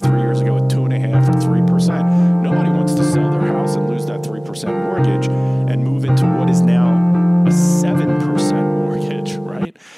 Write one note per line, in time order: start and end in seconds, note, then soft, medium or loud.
0.02 1.12 C3 medium
0.02 1.13 C4 medium
0.02 1.13 D#4 medium
0.02 1.14 A#4 medium
1.13 1.32 C3 loud
1.13 1.26 C4 medium
1.13 1.26 D#4 medium
1.13 1.27 A#4 loud
1.27 1.87 F3 medium
1.27 1.85 D#4 medium
1.27 1.85 G4 medium
1.27 1.85 A4 loud
1.89 2.17 F3 medium
1.89 2.18 D#4 medium
1.89 2.18 G4 medium
1.89 2.18 A4 medium
2.18 2.55 F3 medium
2.18 2.48 D#4 medium
2.18 2.48 G4 medium
2.18 2.49 A4 medium
2.50 2.97 D3 medium
2.50 2.95 D4 medium
2.50 2.95 F4 medium
2.50 2.96 C5 loud
2.99 3.11 D3 medium
2.99 3.11 D4 medium
2.99 3.12 F4 medium
2.99 3.13 C5 loud
3.12 3.48 D3 loud
3.12 3.43 D4 medium
3.12 3.39 F4 medium
3.12 3.44 C5 loud
3.40 4.65 G3 loud
3.40 4.66 F4 medium
3.40 4.67 A4 medium
3.40 4.67 A#4 medium
4.66 5.03 G3 medium
4.66 4.96 F4 medium
4.66 4.96 A4 medium
4.66 4.96 A#4 medium
4.97 6.06 C3 medium
4.97 6.08 C4 medium
4.97 6.08 D#4 medium
4.97 6.09 A#4 loud
6.07 6.27 C3 loud
6.07 6.21 C4 medium
6.07 6.21 D#4 medium
6.07 6.22 A#4 loud
6.21 6.82 F3 medium
6.21 6.79 D#4 medium
6.21 6.80 G4 medium
6.21 6.80 A4 loud
6.83 7.12 F3 medium
6.83 7.13 D#4 medium
6.83 7.13 G4 medium
6.83 7.13 A4 medium
7.13 7.50 F3 medium
7.13 7.43 D#4 medium
7.13 7.43 G4 medium
7.13 7.43 A4 medium
7.45 7.92 D3 medium
7.45 7.90 D4 medium
7.45 7.90 F4 medium
7.45 7.91 C5 loud
7.93 8.06 D3 medium
7.93 8.06 D4 medium
7.93 8.07 F4 medium
7.93 8.07 C5 loud
8.07 8.43 D3 loud
8.07 8.38 D4 medium
8.07 8.34 F4 medium
8.07 8.39 C5 loud
8.35 9.60 G3 loud
8.35 9.61 F4 medium
8.35 9.62 A4 medium
8.35 9.62 A#4 loud
9.61 9.65 G3 medium
9.61 9.65 F4 medium
9.61 9.65 A4 medium